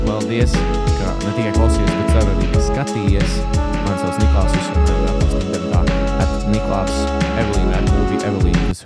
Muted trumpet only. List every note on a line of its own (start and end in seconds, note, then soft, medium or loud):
0.56 1.02 G#4 medium
1.09 2.44 E4 loud
2.56 3.02 G#4 medium
3.56 3.86 D4 medium
3.90 4.36 C#4 loud
4.42 4.71 D4 medium
4.75 5.17 G#4 medium
5.90 6.36 C#4 medium
6.43 7.78 C#4 medium
7.88 8.35 F#4 loud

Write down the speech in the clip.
paldies, ka ne tikai klausies, bet ceru arī, ka skatījies. Man sauc Niklaus, visu vienmēr var atrast internetā. At Niklaus, Evelīna, at movie Evelīna, kas